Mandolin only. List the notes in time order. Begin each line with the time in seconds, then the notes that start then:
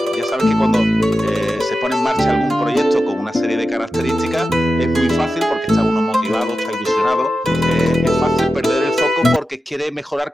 0.06 D5
0.13 D5
0.23 D5
0.28 D5
0.40 A4
0.74 B4
1.02 C#5
1.12 C#5
1.19 C#5
1.27 C#5
1.35 C#5
1.43 C#5
1.48 C#5
1.60 B4
1.92 A4
2.19 G4
2.50 F4
2.77 A4
3.94 A4
4.01 A4
4.09 A4
4.18 A4
4.26 A4
4.33 A4
4.38 A4
4.52 B4
4.95 G#4
5.09 E4
5.41 G#4
5.69 A4
6.14 C5
6.25 B4
6.33 B4
6.41 B4
6.49 B4
6.58 B4
6.65 B4
6.73 B4
6.85 A4 C5
7.46 B4
7.55 B4
7.62 B4
7.71 B4
7.79 B4
7.86 B4
7.94 B4
8.07 A4
8.38 G4
8.64 A4
8.98 B4
9.25 E5